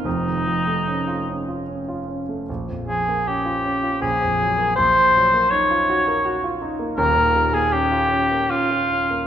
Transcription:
X:1
M:3/4
L:1/16
Q:1/4=78
K:Ebmix
V:1 name="Cor anglais"
E8 z4 | z2 A2 G4 A4 | c4 d6 z2 | B3 A G4 F4 |]
V:2 name="Grand piano"
[F,,,F,,] E, F, =A, ^C F C F C F C A, | B,,, F,, F, B, D F D F B,,, F,, _G, B, | B,,, B,, _G, B, E F _G B G F E B, | [E,,,E,,] B,, G, B, D F D B, D F D B, |]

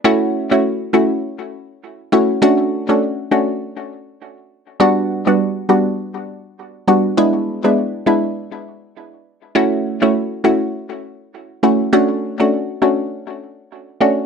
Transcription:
X:1
M:4/4
L:1/16
Q:"Swing 16ths" 1/4=101
K:A
V:1 name="Synth pluck"
[A,CEF]3 [A,CEF] z2 [A,CEF] z6 z [A,CEF] z | [A,CDF]3 [A,CDF] z2 [A,CDF] z8 z | [=G,B,DF]3 [G,B,DF] z2 [G,B,DF] z6 z [G,B,DF] z | [G,B,DE]3 [G,B,DE] z2 [G,B,DE] z8 z |
[A,CEF]3 [A,CEF] z2 [A,CEF] z6 z [A,CEF] z | [A,CDF]3 [A,CDF] z2 [A,CDF] z6 z [A,CDF] z |]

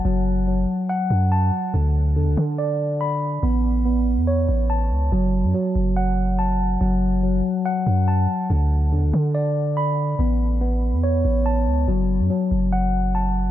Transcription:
X:1
M:4/4
L:1/16
Q:1/4=142
K:F#m
V:1 name="Tine electric piano"
[F,fa]4 F,4 f4 a4 | D,4 D,4 d4 b4 | B,4 B,4 c4 a4 | F,4 F,4 f4 a4 |
F,4 F,4 f4 a4 | D,4 D,4 d4 b4 | B,4 B,4 c4 a4 | F,4 F,4 f4 a4 |]
V:2 name="808-style bass" clef=bass
F,,,6 z4 F,,4 z2 | D,,4 E,, D,, D,8- D,2 | A,,,6- A,,, E,,3 A,,,4 C,,2 | F,,,3 F,, z2 F,,,8- F,,,2 |
F,,,6 z4 F,,4 z2 | D,,4 E,, D,, D,8- D,2 | A,,,6- A,,, E,,3 A,,,4 C,,2 | F,,,3 F,, z2 F,,,8- F,,,2 |]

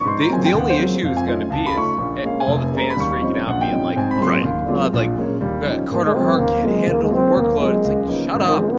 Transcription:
X:1
M:4/4
L:1/8
Q:"Swing" 1/4=246
K:Abmix
V:1 name="Grand piano"
[_c'=c'] b a =g _g c z2 | f ^g3 =a _c' ^c'2 | z2 f a3 b _c' | d'2 z2 g =g3 |
a _c' =c'2 z4 | z8 | z8 | z8 |
z8 |]
V:2 name="Grand piano"
A,,2 [G,A,B,CF] z E,,2 [G,A,B,CF] z | F,,2 [=A,^CEF] z ^C,,2 [A,CEF] z | [B,,,B,,]2 [A,B,D] z F,,,2 [A,B,D] z | [E,,=G,]2 [F,G,CDE] z B,,,2 [F,G,CDE] z |
[A,,C]2 [G,A,B,CF] z E,,2 [G,A,B,CF] z | [B,,,B,,]2 [A,B,D] z [E,,=G,]2 [F,G,DE] z | A,,2 [G,A,B,CF] z E,,2 [G,A,B,CF] z | E,,2 [G,A,B,CF] z E,,2 [G,A,B,CF] z |
D,,2 [F,B,_CDE] z [A,,,A,,]2 [F,B,CDE] z |]
V:3 name="Trombone"
z8 | z8 | z8 | z8 |
z8 | z8 | B, A, C2 B,2 A,2 | B, A, C2 B,2 A,2- |
A, z4 E, A, _C |]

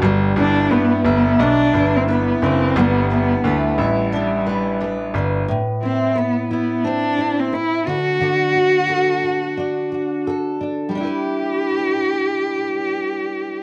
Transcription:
X:1
M:4/4
L:1/16
Q:"Swing 16ths" 1/4=88
K:G
V:1 name="Mandolin"
z2 D2 B2 e2 D2 B2 D2 B2 | B,2 D2 B2 e2 D2 B2 D2 B2 | z16 | z16 |
z16 |]
V:2 name="Steel-string acoustic guitar"
G,2 E2 B2 E2 D2 E2 B2 D2 | G,2 E2 B2 E2 D2 E2 B2 D2 | A,,2 E2 B2 E2 C2 E2 B2 D,2 | D,2 F2 A2 F2 D2 F2 A2 D2 |
[G,DEB]16 |]
V:3 name="Cello"
z2 D2 B,2 B,2 D3 C B,2 C2 | B,2 B,2 A,2 G,8 z2 | z2 C2 B,2 B,2 D3 C E2 F2- | F12 z4 |
G16 |]
V:4 name="Grand piano" clef=bass
G,,,2 G,,,2 G,,2 G,,,2 B,,,2 G,,,4 F,,,2 | G,,,4 D,,2 A,,,8 G,,,2 | z16 | z16 |
z16 |]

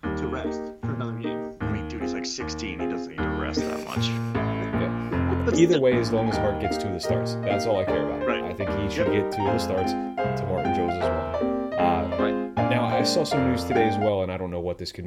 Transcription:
X:1
M:4/4
L:1/16
Q:"Swing" 1/4=153
K:Eb
V:1 name="Upright piano"
z16 | z16 | z16 | z12 z2 g a |
[Beg]3 f4 [GBe]4 e f2 e2 | [ABd]3 c4 d4 c [EGB]2 g b | [cfa]3 g4 [Acf]4 f g2 f2 | [Bc=e]3 d4 _e4 d [FAc]2 z2 |
[dfa]3 [cdg]4 [Bdf]4 f g2 f2 |]
V:2 name="Upright piano"
[E,,G,]4 [B,EG]4 B,,4 [B,EG]4 | E,,4 [CFA]4 E,,4 [CFA]4 | [E,,G,]4 [B,EG]4 B,,4 [=A,,,=A,,]4 | [B,,,B,,]4 [F,,,F,,]4 [B,DA]4 [B,,,B,,]4 |
[E,,G,]4 [B,EG]4 B,,4 [B,EG]4 | D,,4 [B,FA]4 [E,,G,]4 G,4 | [F,,A,]4 [A,CF]4 C,,4 [A,CF]4 | =E,,4 [B,CG]4 [F,,A,]4 [A,C]4 |
[B,,D]4 [A,B,D]4 F,,4 [A,B,D]4 |]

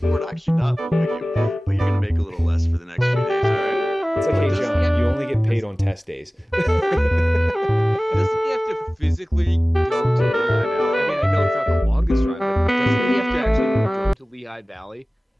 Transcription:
X:1
M:4/4
L:1/16
Q:1/4=102
K:Em
V:1 name="Alto saxophone"
z16 | z4 B A G G4 E3 D2- | D4 z8 B A G B- | B3 G3 A6 z4 |
z2 G A2 B ^A2 =A2 B d e4 | z4 G,2 B,4- B, A,3 G,2 |]
V:2 name="Clean electric guitar"
[GAd] z4 z [GAd] z [GAd] [GAe] z6 | z4 z [GAd] z [GAe] [GAd] [GAd] z2 [GAd] [GAd] z2 | z16 | z16 |
z4 z [GAd] z [GAe] [GAd] [GAd] z3 [GAd] z [GAd] | z2 [CGB] z4 [CGB] [CGB] z3 [CGB] z3 |]
V:3 name="Horn section"
z4 z [B,Ad] z [B,Ad] z [B,Ad] z2 [B,Ad]2 z2 | z16 | z16 | z16 |
z3 [B,Ad] z2 [B,Ad] z2 [B,Ad]3 z4 | z16 |]
V:4 name="Analog synth bass" clef=bass
E,, z E, E, B,, z E, z2 A,, z G,, G,,2 E,, z | E,,3 z B,,2 z A,, z4 G,, G,,2 z | E,,3 z A,,2 z G,, z4 E,, E,, z D,, | E,,3 z A,,2 z G,, z4 E,, E,, z D,, |
E,,3 z B,,2 z A,, z4 G,,2 z E,, | A,,,2 A,,, z2 E,, z A,, z2 A,,, A,,, z A,, z G,,, |]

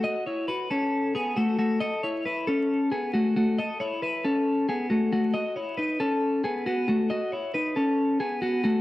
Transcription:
X:1
M:4/4
L:1/8
Q:1/4=136
K:Alyd
V:1 name="Clean electric guitar"
[Fd] [Ec] [FB] [CA]2 [B,G] [A,F] [A,F] | [Ad] [Ec] [EB] [CA]2 [B,G] [A,F] [A,F] | [Ad] [Ec] [EB] [CA]2 [B,G] [A,F] [A,F] | [Fd] [Ec] [DB] [CA]2 [B,G] [B,F] [A,F] |
[Fd] [Ec] [DB] [CA]2 [B,G] [B,F] [A,F] |]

